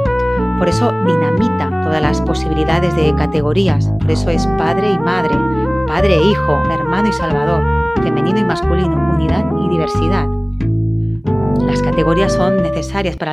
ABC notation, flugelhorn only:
X:1
M:4/4
L:1/16
Q:"Swing 16ths" 1/4=91
K:Bphr
V:1 name="Flugelhorn"
B2 A4 B2 A2 F2 E F G2 | =F2 _A2 z6 G4 _B2- | _B A c B d B c3 B B c A2 B2 | G2 A =F G E F E2 ^G6 z |
z4 A2 B2 c2 d4 z2 |]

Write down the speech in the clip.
Por eso dinamita todas las posibilidades de categorías, por eso es padre y madre, padre e hijo, hermano y salvador, femenino y masculino, unidad y diversidad. Las categorías son necesarias para